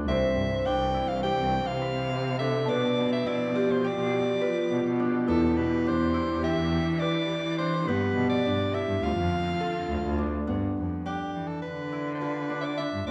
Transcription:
Already playing: B3 D4 F4 A4 G5
0.06 C2 C3 E3 C4 E5
0.10 C4 C5
0.36 G2
0.66 C2 D4 G5
0.94 E4
1.08 C2 F5
1.23 G4 G5
1.38 C2
1.66 C3 F5
1.82 B5
2.38 D4 A4 E5
2.66 B2 F3 D4 G4 B4 D5 A5
2.97 B2
3.12 E5
3.25 B2 E4 D5
3.55 F4 G4
3.69 B2 C5
3.84 G4 D5
3.99 B2
4.41 F4 B4
4.71 B2
4.85 B2
5.00 D4
5.27 E2 E3 B3 D4 E4 A4
5.57 B2 B4
5.86 E2 D4 C5
6.14 E4
6.30 E2
6.43 G4 E5
6.59 E2
6.87 E3
6.99 B4 D5 D6
7.58 D4 C5
7.88 G2 F3 B3 G4 B4
8.16 B2
8.29 D5
8.45 G2 D4
8.74 E4 E5
8.88 G2
9.02 D2 D3 C4 F4 F5
9.17 F2
9.61 A4
9.89 D2
10.03 D2
10.18 D4
10.47 G2 B3 D4
10.77 F2
11.06 D4 G4
11.35 E3
11.47 A4
11.62 D3 B4
11.92 E4
12.14 C5
12.18 F4 B4
12.50 D4
12.61 D5 E5
12.77 D4 E5
12.94 G2
13.07 D2 D5

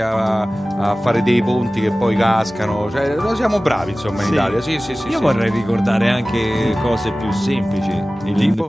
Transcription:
0.13 G2 B5
0.27 G4
0.40 D5 B5
0.52 D3
0.65 D4 G5
0.77 D3 G4
0.90 D5 B5
1.03 D3 D4
1.15 G2 A5
1.28 A4
1.41 C5 A5
1.54 G3
1.66 A5
1.78 G3 A4
1.91 C5 A5
2.03 G3
2.16 F#2 A5
2.29 A4
2.41 D5 A5
2.55 F#3
2.67 E2 B5
2.80 G4
2.93 D5 B5
3.06 B2
3.19 D2 D6
3.32 F#4
3.44 D5 D6
3.57 A2
3.69 D4 F#5
3.83 A2 F#4
3.96 D5 D6
4.09 A2 D4
4.23 B1 D6
4.36 G4
4.49 D5 D6
4.62 B2
4.75 D4 G5
4.87 B2 G4
5.00 D5 D6
5.13 B2 D4
5.25 C2 C6
5.37 G4
5.51 E5 C6
5.63 G2
5.76 G5
5.88 G2 G4
6.01 E5 C6
6.14 G2
6.25 D2 B5
6.39 G4
6.51 D5 B5
6.64 D3
6.76 D2 A5
6.89 F#4
7.02 D5 A5
7.15 A2
7.28 G2 B5
7.41 G4
7.54 D5 B5
7.68 D3
7.81 D4 G5
7.95 D3 G4
8.08 D5 B5
8.20 D3 D4
8.33 G1 G2
8.47 D4

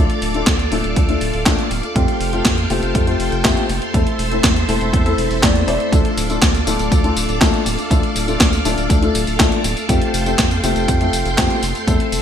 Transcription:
Already playing: A3 D4 F4 A4 D5 F5 D6
0.10 closed hi-hat
0.22 D1, open hi-hat
0.34 A3 D4 F4 A4, closed hi-hat
0.47 D2, kick, snare, clap, closed hi-hat
0.59 closed hi-hat
0.72 D1 A3 D4 F4 A4, open hi-hat
0.84 D1, closed hi-hat
0.96 D2, kick, closed hi-hat
1.09 A3 D4 F4 A4, closed hi-hat
1.21 D1, open hi-hat
1.34 D1, open hi-hat
1.46 D2 A3 D4 F4 A4, kick, snare, clap, closed hi-hat
1.59 closed hi-hat
1.71 D1, open hi-hat
1.83 closed hi-hat
1.96 F2 A3 C4 F4 G4 A4 G5 C6, kick, closed hi-hat
2.08 closed hi-hat
2.20 F1, open hi-hat
2.33 A3 C4 F4 G4, closed hi-hat
2.45 F2, kick, snare, clap, closed hi-hat
2.58 closed hi-hat
2.70 F1 A3 C4 F4 G4, open hi-hat
2.82 F1, closed hi-hat
2.95 F2, kick, closed hi-hat
3.07 A3 C4 F4 G4, closed hi-hat
3.20 F1, open hi-hat
3.32 F1, closed hi-hat
3.44 F2 A3 C4 F4 G4, kick, snare, clap, closed hi-hat
3.57 closed hi-hat
3.69 F1, open hi-hat
3.82 closed hi-hat
3.94 E2 A3 C4 E4 A4 C5 E5, kick, closed hi-hat
4.07 closed hi-hat
4.19 E1, open hi-hat
4.31 A3 C4 E4 A4, closed hi-hat
4.44 E2, kick, snare, clap, closed hi-hat
4.56 closed hi-hat
4.69 E1 A3 C4 E4 A4, open hi-hat
4.81 E1, closed hi-hat
4.93 E2, kick, closed hi-hat
5.06 A3 C4 E4 A4, closed hi-hat
5.18 E1, open hi-hat
5.30 E1, open hi-hat
5.43 E2 A3 C4 E4 D5, kick, snare, clap, closed hi-hat
5.56 closed hi-hat
5.68 E1 A3 C4 E4 D5, open hi-hat
5.80 closed hi-hat
5.92 D2 A3 D4 F4 A4 D5 F5 D6, kick, closed hi-hat, tambourine
6.05 closed hi-hat
6.17 D1, open hi-hat, tambourine
6.30 A3 D4 F4 A4, closed hi-hat, tambourine
6.42 D2, kick, snare, clap, closed hi-hat, tambourine
6.55 closed hi-hat, tambourine
6.67 D1 A3 D4 F4 A4, open hi-hat, tambourine
6.79 D1, closed hi-hat, tambourine
6.92 D2, kick, closed hi-hat, tambourine
7.04 A3 D4 F4 A4, closed hi-hat
7.16 D1, open hi-hat, tambourine
7.29 D1, closed hi-hat, tambourine
7.41 D2 A3 D4 F4 A4, kick, snare, clap, closed hi-hat, tambourine
7.54 closed hi-hat
7.66 D1, open hi-hat, tambourine
7.79 closed hi-hat, tambourine
7.91 D2 A3 D4 F4 A4, kick, closed hi-hat, tambourine
8.03 closed hi-hat
8.16 D1, open hi-hat, tambourine
8.28 A3 D4 F4 A4, closed hi-hat, tambourine
8.40 D2, kick, snare, clap, closed hi-hat, tambourine
8.53 closed hi-hat, tambourine
8.65 D1 A3 D4 F4 A4, open hi-hat, tambourine
8.77 D1, closed hi-hat, tambourine
8.90 D2, kick, closed hi-hat, tambourine
9.02 A3 D4 F4 A4, closed hi-hat
9.15 D1, open hi-hat, tambourine
9.27 D1, open hi-hat, tambourine
9.39 D2 A3 D4 F4 A4, kick, snare, clap, closed hi-hat, tambourine
9.52 closed hi-hat
9.64 D1, open hi-hat, tambourine
9.77 closed hi-hat, tambourine
9.89 F2 A3 C4 F4 G4 G5 C6, kick, closed hi-hat, tambourine
10.02 closed hi-hat
10.14 F1, open hi-hat, tambourine
10.26 A3 C4 F4 G4, closed hi-hat, tambourine
10.39 F2, kick, snare, clap, closed hi-hat, tambourine
10.51 closed hi-hat, tambourine
10.63 F1 A3 C4 F4 G4, open hi-hat, tambourine
10.76 F1, closed hi-hat, tambourine
10.88 F2, kick, closed hi-hat, tambourine
11.01 A3 C4 F4 G4, closed hi-hat
11.13 F1, open hi-hat, tambourine
11.26 F1, closed hi-hat, tambourine
11.38 F2 A3 C4 F4 G4, kick, snare, clap, closed hi-hat, tambourine
11.50 closed hi-hat
11.63 F1, open hi-hat, tambourine
11.75 closed hi-hat, tambourine
11.87 E2 A3 C4 E4 A4 C5 E5, kick, closed hi-hat, tambourine
12.00 closed hi-hat
12.12 E1, open hi-hat, tambourine

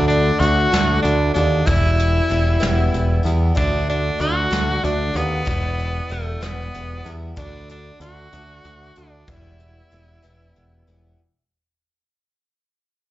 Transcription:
Already playing: D2 D3 A3 D4 F#4
0.08 D4, closed hi-hat
0.39 D2 D3 A3 D4 F#4, closed hi-hat
0.72 D2 D3 A3 D4 F#4, snare, closed hi-hat
1.02 D2 D4, closed hi-hat
1.34 D#2 A3 D4 F#4, closed hi-hat
1.66 E1 E2 B2 E3 G3 B3 E4, kick, closed hi-hat
1.99 closed hi-hat
2.28 E1 E3 G3 B3 E4, closed hi-hat
2.60 E1 E2 B2 E3 G3 B3 E4, snare, closed hi-hat
2.93 E1, closed hi-hat
3.23 E2 E3 G3 B3 E4, closed hi-hat
3.55 D2 D3 A3 D4 F#4, kick, closed hi-hat
3.89 D4, closed hi-hat
4.19 D2 D3 A3 D4 F#4, closed hi-hat
4.51 D2 D3 A3 D4 F#4, snare, closed hi-hat
4.84 D2 D4, closed hi-hat
5.14 D#2 A3 B3 D4 F#4, closed hi-hat
5.45 E1 E2 B2 E3 G3 B3 E4, kick, closed hi-hat
5.79 closed hi-hat
6.09 E1 E3 G3 A3 B3 E4, closed hi-hat
6.41 E1 E2 B2 E3 G3 B3 E4, snare, closed hi-hat
6.74 E1, closed hi-hat
7.04 E2 E3 G3 B3 E4, closed hi-hat
7.36 D2 D3 A3 D4 F#4, kick, closed hi-hat
7.69 D4, closed hi-hat
8.00 D2 D3 A3 D4 F#4, closed hi-hat
8.32 D2 D3 A3 D4 F#4, closed hi-hat
8.64 D2, closed hi-hat
8.95 D2 A3 D4 F#4, closed hi-hat
9.27 E1 E2 B2 E3 G3 B3 E4, kick, closed hi-hat
9.60 closed hi-hat
9.91 E1 E3 G3 B3 E4, closed hi-hat
10.23 E1 E2 B2 E3 G3 B3 E4, closed hi-hat
10.56 E1, closed hi-hat
10.87 E1 E3 G3 B3 E4, closed hi-hat

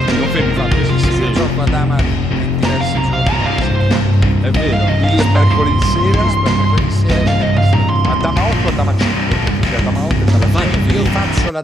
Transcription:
0.07 F1 F2 C3 A#4, snare, crash
0.26 C5
0.39 G#1 F2 C3 A#4
0.57 F4
0.71 F1 F2 C3 A#4, kick, crash
0.90 F4
1.03 F1 F2 C3 F4, kick
1.35 F1 F2 C3, snare, crash
1.67 F1 F2 C3, kick
1.99 F1 F2 C3, kick, crash
2.31 F1 F2 C3
2.62 F1 F2 C3 A#5, snare, crash
2.80 F5
2.94 B1 F2 C3 A#5
3.13 F5
3.26 C1 C2 G2 C3 A#5, kick, crash
3.46 F5
3.58 C1 C2 G2 C5, kick
3.90 C1 C2 G2, snare, crash
4.22 C2 G2, kick
4.54 C1 C2 G2 D#5, kick, crash
4.73 F5
4.86 C1 C2 G2 D#5
5.04 F5
5.17 C1 C2 G2 A#5, snare, crash
5.36 C6
5.49 D#1 C2 G2 C6
5.82 C1 C2 G2, kick, crash
6.14 C1 C2 G2, kick
6.45 C1 C2 G2, snare, crash
6.77 C1 C2 G2, kick
7.08 C1 C2 G2 D#5, kick, snare
7.26 F5, snare
7.41 C1 C2 G2 D#5
7.57 F5, high tom
7.73 C1 C2 G2 A#5, mid tom
7.90 C6
8.04 C1 C2 G2 C6, floor tom
8.21 floor tom
8.36 C1 C2 G2, kick, open hi-hat
8.51 A#1 A#2 F3, kick
8.67 C1 C2 G2, kick, open hi-hat
8.99 C1 C2 G2 C3, snare, open hi-hat
9.31 A#1 A#2 F3, kick, open hi-hat
9.47 C1 C2 G2, kick
9.63 C1 C2 G2, kick, open hi-hat
9.79 C1 C2 G2, kick
9.95 open hi-hat
10.11 C1 C2 G2, kick
10.27 snare, open hi-hat
10.41 C1 C2 G2, kick
10.58 D1 D2 A2, kick, open hi-hat
10.74 C1 C2 G2, kick
10.90 C1 C2 G2, kick, open hi-hat
11.05 C1 C2 G2 C3, kick
11.22 open hi-hat
11.37 D1 D2 A2 D3, kick

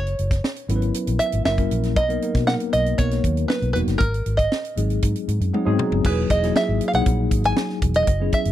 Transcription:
Already playing: F#1 C#5
0.07 closed hi-hat
0.19 F#1, closed hi-hat
0.31 kick, snare, closed hi-hat
0.44 snare
0.56 closed hi-hat
0.69 G#1 F#3 B3 C#4 E4 A#4, closed hi-hat
0.76 B4
0.82 closed hi-hat
0.94 closed hi-hat
1.07 A#1, closed hi-hat
1.19 E5, closed hi-hat
1.32 G#1, closed hi-hat
1.45 F#1 F#3 A#3 C#4 E4 A#4 E5, snare
1.58 F#3 A#3 C#4 E4 A#4, kick, closed hi-hat
1.71 A#1, closed hi-hat
1.83 snare, closed hi-hat
1.96 B1 D#5, kick, closed hi-hat
2.09 F#3 A#3 B3 D#4 A#4, closed hi-hat
2.22 F#3 A#3 B3 D#4 A#4, closed hi-hat
2.35 B2, kick, snare, closed hi-hat
2.47 F#3 A#3 B3 D#4 A#4 F#5, snare
2.60 closed hi-hat
2.73 B1 D#5, closed hi-hat
2.86 closed hi-hat
2.98 B1 F#3 A#3 B3 D#4 A#4 C#5, kick, closed hi-hat
3.11 snare, closed hi-hat
3.24 D#2, kick, closed hi-hat
3.37 closed hi-hat
3.48 B4, snare
3.62 B1, closed hi-hat
3.73 E1 F#3 A#3 B3 D#4 F#4 B4, closed hi-hat
3.87 F#1, snare, closed hi-hat
3.98 G#1 A#4, kick, closed hi-hat
4.14 closed hi-hat
4.26 G#1, closed hi-hat
4.37 D#5, kick, closed hi-hat
4.52 snare
4.65 closed hi-hat
4.76 G#1 F#3 G#3 C4 D#4 G#4, closed hi-hat
4.90 closed hi-hat
5.02 G#2, kick, closed hi-hat
5.16 closed hi-hat
5.28 G#2, closed hi-hat
5.41 F#2, closed hi-hat
5.53 F#3 G#3 C4 D#4 G#4 F#5, high tom
5.65 G#2 F#3 G#3 B3 D#4 G#4
5.72 C4
5.79 A#5, mid tom
5.92 F#1, floor tom
6.04 E1 F#3 A#3 D#4 E4 G#4 B4, kick, crash
6.30 E1 D#5, kick, closed hi-hat
6.43 F#3 A#3 D#4 E4 G#4, snare, closed hi-hat
6.56 E5, snare
6.69 G#1
6.81 closed hi-hat
6.88 F5
6.93 B1 F#3 A#3 D#4 E4 G#4 F#5, closed hi-hat
7.06 A#1, kick, closed hi-hat
7.31 G#1, kick, closed hi-hat
7.44 G#5, closed hi-hat
7.57 snare
7.69 snare
7.82 E1, kick, closed hi-hat
7.94 D#5, closed hi-hat
8.07 F#1, kick, closed hi-hat
8.20 F#3 B3 C#4 E4 G#4
8.32 E5, kick, closed hi-hat
8.45 F#1, closed hi-hat

